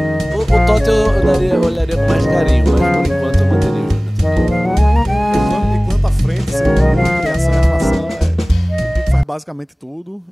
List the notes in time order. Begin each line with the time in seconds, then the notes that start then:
Already playing: F2 D#3 G#3 C#4 F#4 A#4 D#5
0.20 C#2, hi-hat pedal, ride
0.30 snare
0.39 snare
0.48 A#1 F3 F5, ride
0.77 G#1 C#3 C#5, hi-hat pedal, ride
0.94 ride
1.05 F#1, ride
1.22 C#3 F#3 B3 F4 G#4, muted upright bass stroke, kick
1.34 F1, hi-hat pedal, ride
1.51 F3 A#3 D#4 G#4 B4, muted upright bass stroke
1.63 F#1, snare, ride
1.80 kick
1.91 G#1 C#3 C#5, hi-hat pedal, ride
2.08 C#3 F#3 B3 F4 G#4, snare, ride
2.19 A#1 D#3 D#5, ride
2.48 C#2, hi-hat pedal, ride
2.65 C#3 F#3 B3 F4 G#4, snare, ride
2.76 D#2 F3 F5, ride
2.94 ride
3.05 F2 C#3, hi-hat pedal, ride
3.09 C#5
3.34 F#2, ride
3.50 D#3 G#3 C#4 F#4 A#4
3.61 A#2, hi-hat pedal, ride
3.90 G#2, ride
4.18 F2 D#3 D#5, hi-hat pedal, ride
4.36 A#2 F3 D#4 G#4 B4, kick, ride
4.47 D#2 F3 F5, ride
4.66 F#3 F#5
4.76 C#2 G#3 G#5, hi-hat pedal, ride
4.94 A#3 A#5
5.04 B1 G#3 G#5, ride
5.22 muted upright bass stroke
5.34 A#1 C#3 F#3 B3 F4 G#4, hi-hat pedal, ride
5.50 muted upright bass stroke, ride
5.62 G#1
5.90 F#1, hi-hat pedal, ride
6.08 ride
6.19 B1, ride
6.29 snare
6.36 snare, ride
6.47 A#1 C#3, snare, hi-hat pedal, ride
6.51 C#5
6.65 D#3 G#3 C#4 F#4 A#4, kick, ride
6.76 B1 D#3, snare, ride
6.80 D#5
6.94 F3 F5, kick
7.05 D#2, hi-hat pedal, ride
7.15 snare
7.22 D#3 D#5, muted upright bass stroke, snare, ride
7.34 C2 E3 E5, ride
7.51 snare
7.63 D2, hi-hat pedal, ride
7.73 C2
7.80 A#1 G3 C4 D4 E4 A#4, snare, ride
7.92 E2, snare
8.09 snare
8.21 E2, snare, hi-hat pedal
8.38 snare
8.50 F2, kick, crash
8.70 D#5
8.78 A#1, hi-hat pedal, ride
8.95 muted upright bass stroke, kick, ride
9.06 C2, ride
9.11 F5